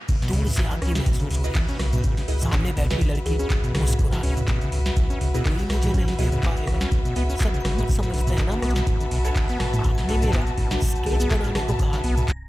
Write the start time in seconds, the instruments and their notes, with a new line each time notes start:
0.09 acid bass C#3, analog synth pad F#4 F#5, string section B4, kick, closed hi-hat, crash, shaker
0.17 string section E5
0.22 acid bass B2, snare, closed hi-hat, shaker
0.33 sub bass C#2, acid bass C#3, open hi-hat, shaker
0.47 acid bass C#3, closed hi-hat, mid tom, shaker
0.57 kick, snare, clap, closed hi-hat, shaker
0.71 acid bass E3, closed hi-hat, shaker
0.82 sub bass C#2, acid bass C#4, cross-stick, open hi-hat, shaker
0.95 acid bass C#3, snare, closed hi-hat, shaker
1.06 acid bass B2, kick, closed hi-hat, shaker
1.20 acid bass C#3, closed hi-hat, shaker
1.30 sub bass C#2, acid bass C#3, open hi-hat, shaker
1.44 synth stab E4 G#4 B4 D#5, snare, closed hi-hat, shaker
1.55 acid bass E3, kick, snare, clap, closed hi-hat, open hi-hat, shaker
1.69 acid bass C#4, closed hi-hat, shaker
1.79 sub bass B1, acid bass C#3, cross-stick, snare, open hi-hat, shaker
1.93 acid bass B2, closed hi-hat, mid tom, shaker
2.04 acid bass C#3, kick, closed hi-hat, shaker
2.17 acid bass C#3, snare, open hi-hat, shaker
2.28 sub bass C#2, synth stab E4 G#4 B4 D#5, open hi-hat, shaker
2.42 acid bass E3, closed hi-hat, mid tom, shaker
2.53 acid bass C#4, kick, snare, clap, closed hi-hat, shaker
2.66 acid bass C#3, closed hi-hat, shaker
2.77 sub bass C#2, acid bass B2, kick, open hi-hat, shaker
2.90 acid bass C#3, synth stab E4 G#4 B4 D#5, snare, closed hi-hat, shaker
3.01 acid bass C#3, kick, closed hi-hat, shaker
3.15 closed hi-hat, shaker
3.26 sub bass C#2, acid bass E3, kalimba G#4, open hi-hat, shaker
3.39 acid bass C#4, kalimba G#4, closed hi-hat, shaker
3.50 acid bass C#3, kick, snare, clap, closed hi-hat, shaker
3.64 acid bass B2, closed hi-hat, shaker
3.75 sub bass B1, acid bass C#3, cross-stick, snare, open hi-hat, shaker
3.88 acid bass C#3, closed hi-hat, mid tom, shaker
3.99 kick, closed hi-hat, shaker
4.12 acid bass E3, snare, closed hi-hat, shaker
4.23 sub bass C#2, acid bass C#4, open hi-hat, shaker
4.37 acid bass C#3, closed hi-hat, mid tom, shaker
4.47 acid bass B2, kick, snare, clap, closed hi-hat, shaker
4.61 acid bass C#3, closed hi-hat, shaker
4.72 sub bass C#2, acid bass C#3, open hi-hat, shaker
4.86 snare, closed hi-hat, shaker
4.96 acid bass E3, kick, closed hi-hat, shaker
5.10 acid bass C#4, closed hi-hat, shaker
5.21 sub bass C#2, acid bass C#3, open hi-hat, shaker
5.34 acid bass B2, synth stab E4 G#4 B4 D#5, snare, closed hi-hat, shaker
5.45 acid bass C#3, kick, snare, clap, closed hi-hat, open hi-hat, shaker
5.59 acid bass C#3, closed hi-hat, shaker
5.69 sub bass B1, cross-stick, snare, open hi-hat, shaker
5.83 acid bass E3, closed hi-hat, mid tom, shaker
5.94 acid bass C#4, kick, closed hi-hat, shaker
6.08 acid bass C#3, snare, open hi-hat, shaker
6.18 sub bass C#2, acid bass B2, synth stab E4 G#4 B4 D#5, open hi-hat, shaker
6.32 acid bass C#3, closed hi-hat, mid tom, shaker
6.43 acid bass C#3, kick, snare, clap, closed hi-hat, shaker
6.57 closed hi-hat, shaker
6.67 sub bass C#2, acid bass E3, kick, cross-stick, open hi-hat, shaker
6.81 acid bass C#4, snare, closed hi-hat, shaker
6.91 acid bass C#3, kick, closed hi-hat, shaker
7.05 acid bass B2, closed hi-hat, shaker
7.16 sub bass C#2, acid bass B3, synth stab E4 G#4 B4 D#5, open hi-hat, shaker
7.30 acid bass C#4, closed hi-hat, shaker
7.40 kick, snare, clap, closed hi-hat, shaker
7.54 acid bass C#3, closed hi-hat, shaker
7.65 sub bass G#1, acid bass C#3, cross-stick, snare, open hi-hat, shaker
7.78 acid bass G#3, closed hi-hat, mid tom, shaker
7.89 acid bass B2, kick, closed hi-hat, shaker
8.03 acid bass A2, snare, closed hi-hat, shaker
8.14 sub bass B1, acid bass D3, open hi-hat, shaker
8.27 acid bass B2, closed hi-hat, mid tom, shaker
8.38 string section A5, kick, snare, clap, closed hi-hat, shaker
8.52 acid bass D3, closed hi-hat, shaker
8.62 sub bass B1, acid bass B3, cross-stick, open hi-hat, shaker
8.76 acid bass B2, snare, closed hi-hat, shaker
8.87 acid bass A2, kick, closed hi-hat, shaker
9.00 acid bass D3, closed hi-hat, shaker
9.11 sub bass B1, acid bass B2, open hi-hat, shaker
9.25 synth stab D4 F#4 A4 C#5, snare, closed hi-hat, shaker
9.35 acid bass D3, kick, snare, clap, closed hi-hat, open hi-hat, shaker
9.49 acid bass B3, closed hi-hat, shaker
9.60 sub bass A1, acid bass B2, cross-stick, snare, open hi-hat, shaker
9.74 acid bass A2, closed hi-hat, mid tom, shaker
9.84 acid bass D3, kick, closed hi-hat, shaker
9.98 acid bass B2, snare, open hi-hat, shaker
10.09 sub bass B1, synth stab D4 F#4 A4 C#5, open hi-hat, shaker
10.22 acid bass D3, closed hi-hat, mid tom, shaker
10.33 acid bass B3, kick, snare, clap, closed hi-hat, shaker
10.47 acid bass B2, closed hi-hat, shaker
10.58 sub bass B1, acid bass A2, kick, open hi-hat, shaker
10.71 acid bass D3, synth stab D4 F#4 A4 B4, snare, closed hi-hat, shaker
10.82 acid bass B2, kick, closed hi-hat, shaker
10.95 closed hi-hat, shaker
11.06 sub bass B1, acid bass D3, kalimba G#4, open hi-hat, shaker
11.20 acid bass B3, kalimba G#4, closed hi-hat, shaker
11.31 acid bass B2, kick, snare, clap, closed hi-hat, shaker
11.44 acid bass A2, closed hi-hat, shaker
11.55 sub bass A1, acid bass D3, cross-stick, snare, open hi-hat, shaker
11.69 acid bass B2, closed hi-hat, mid tom, shaker
11.79 kick, closed hi-hat, shaker
11.93 acid bass D3, snare, closed hi-hat, shaker
12.04 sub bass B1, acid bass B3, open hi-hat, shaker
12.17 acid bass B2, closed hi-hat, mid tom, shaker
12.28 acid bass A2, kick, snare, clap, closed hi-hat, shaker